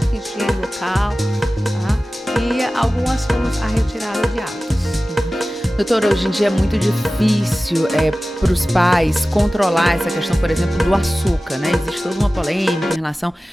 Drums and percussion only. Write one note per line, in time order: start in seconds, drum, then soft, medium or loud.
0.02 kick loud
0.02 closed hi-hat medium
0.02 shekere soft
0.16 shekere soft
0.25 open hi-hat loud
0.25 shekere loud
0.39 closed hi-hat medium
0.39 shekere soft
0.49 kick loud
0.49 cross-stick loud
0.49 closed hi-hat medium
0.49 shekere soft
0.63 cross-stick medium
0.63 shekere soft
0.72 open hi-hat loud
0.72 shekere medium
0.86 cross-stick soft
0.86 shekere soft
0.96 kick loud
0.96 closed hi-hat medium
0.96 shekere medium
1.11 shekere soft
1.19 open hi-hat loud
1.19 shekere loud
1.33 shekere soft
1.42 kick loud
1.42 cross-stick loud
1.42 closed hi-hat medium
1.42 shekere medium
1.57 shekere soft
1.66 cross-stick medium
1.66 open hi-hat loud
1.66 shekere medium
1.80 shekere soft
1.89 kick loud
1.89 closed hi-hat medium
1.89 shekere medium
2.04 shekere soft
2.13 open hi-hat loud
2.13 shekere medium
2.27 closed hi-hat medium
2.27 shekere soft
2.36 kick loud
2.36 cross-stick loud
2.36 closed hi-hat medium
2.36 shekere soft
2.50 cross-stick medium
2.50 shekere soft
2.59 open hi-hat loud
2.59 shekere medium
2.75 shekere soft
2.83 kick loud
2.83 closed hi-hat medium
2.83 shekere medium
2.98 shekere soft
3.06 open hi-hat loud
3.06 shekere loud
3.21 shekere soft
3.30 kick loud
3.30 cross-stick loud
3.30 closed hi-hat medium
3.30 shekere medium
3.44 shekere soft
3.53 open hi-hat loud
3.53 shekere loud
3.68 shekere soft
3.77 kick loud
3.77 closed hi-hat medium
3.77 shekere soft
3.92 shekere soft
4.00 open hi-hat loud
4.00 shekere loud
4.14 closed hi-hat medium
4.14 shekere soft
4.23 kick loud
4.23 cross-stick loud
4.23 closed hi-hat medium
4.23 shekere medium
4.38 cross-stick medium
4.38 shekere soft
4.47 open hi-hat loud
4.47 shekere medium
4.61 cross-stick soft
4.61 closed hi-hat soft
4.61 shekere soft
4.70 kick loud
4.70 closed hi-hat medium
4.70 shekere medium
4.85 shekere soft
4.94 open hi-hat loud
4.94 shekere medium
5.09 shekere soft
5.17 kick loud
5.17 cross-stick loud
5.17 closed hi-hat medium
5.17 shekere medium
5.32 shekere soft
5.41 cross-stick medium
5.41 open hi-hat loud
5.41 shekere medium
5.55 shekere soft
5.64 kick loud
5.64 closed hi-hat medium
5.64 shekere medium
5.79 shekere soft
5.87 open hi-hat loud
5.87 shekere medium
6.02 closed hi-hat medium
6.02 shekere soft
6.11 kick loud
6.11 cross-stick loud
6.11 closed hi-hat medium
6.11 shekere soft
6.25 cross-stick medium
6.25 shekere soft
6.34 open hi-hat loud
6.34 shekere medium
6.48 shekere soft
6.58 kick loud
6.58 closed hi-hat medium
6.58 shekere medium
6.73 shekere soft
6.81 open hi-hat loud
6.81 shekere medium
6.96 shekere soft
7.05 kick loud
7.05 cross-stick loud
7.05 closed hi-hat medium
7.05 shekere soft
7.20 shekere soft
7.28 open hi-hat loud
7.28 shekere loud
7.43 shekere soft
7.52 kick loud
7.52 closed hi-hat medium
7.52 shekere medium
7.66 shekere soft
7.75 open hi-hat loud
7.75 shekere medium
7.90 closed hi-hat medium
7.90 shekere soft
7.99 kick loud
7.99 cross-stick loud
7.99 closed hi-hat medium
7.99 shekere soft
8.13 cross-stick medium
8.13 shekere soft
8.22 open hi-hat loud
8.22 shekere loud
8.36 cross-stick soft
8.36 shekere soft
8.46 kick loud
8.46 closed hi-hat medium
8.46 shekere medium
8.60 shekere soft
8.69 open hi-hat loud
8.69 shekere medium
8.84 shekere soft
8.92 kick loud
8.92 cross-stick loud
8.92 closed hi-hat medium
8.92 shekere medium
9.08 shekere soft
9.16 cross-stick medium
9.16 open hi-hat loud
9.16 shekere medium
9.31 shekere soft
9.39 kick loud
9.39 closed hi-hat medium
9.39 shekere soft
9.54 shekere soft
9.62 open hi-hat loud
9.62 shekere loud
9.77 closed hi-hat medium
9.77 shekere soft
9.86 kick loud
9.86 cross-stick loud
9.86 closed hi-hat medium
9.86 shekere soft
10.01 cross-stick medium
10.01 shekere soft
10.10 open hi-hat loud
10.10 shekere medium
10.25 shekere soft
10.33 kick loud
10.33 closed hi-hat medium
10.33 shekere soft
10.48 shekere soft
10.56 open hi-hat loud
10.56 shekere medium
10.71 shekere soft
10.80 kick loud
10.80 cross-stick loud
10.80 closed hi-hat medium
10.80 shekere soft
10.94 shekere soft
11.03 open hi-hat loud
11.03 shekere medium
11.18 shekere soft
11.27 kick loud
11.27 closed hi-hat medium
11.27 shekere soft
11.42 shekere soft
11.50 open hi-hat loud
11.50 shekere medium
11.65 closed hi-hat medium
11.65 shekere soft
11.73 kick loud
11.73 cross-stick loud
11.73 closed hi-hat medium
11.73 shekere soft
11.87 cross-stick medium
11.87 closed hi-hat soft
11.87 shekere soft
11.97 open hi-hat loud
11.97 shekere medium
12.12 cross-stick soft
12.12 closed hi-hat soft
12.12 shekere soft
12.20 kick loud
12.20 closed hi-hat medium
12.20 shekere soft
12.34 shekere soft
12.43 open hi-hat loud
12.43 shekere medium
12.59 shekere soft
12.67 cross-stick loud
12.67 closed hi-hat medium
12.67 shekere soft
12.82 shekere soft
12.91 cross-stick medium
12.91 open hi-hat loud
12.91 shekere medium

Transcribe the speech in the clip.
higiene bucal, tá? e algumas como a retirada de hábitos. Uhum. Doutora, hoje em dia é muito difícil é, para os pais controlar essa questão, por exemplo, do açúcar, né? Existe toda uma polêmica em relação